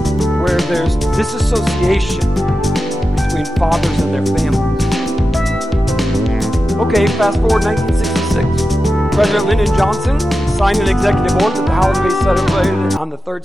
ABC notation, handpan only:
X:1
M:4/4
L:1/16
Q:"Swing 16ths" 1/4=111
K:Ddor
V:1 name="Handpan"
D A2 F D F z A z2 D F z3 A | B, G2 D B, D z g z2 B, D z3 G | C G2 E C E z e z2 G c C C z c | B, G2 E B, E z g z2 B, E z3 G |
D A2 F D F z A z2 D F z3 A | B, G2 D B, D z g z2 B, D z3 G |]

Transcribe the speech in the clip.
where there's disassociation between fathers and their families. Okay, fast forward 1966. President Lyndon Johnson signed an executive order that the holiday be celebrated on the third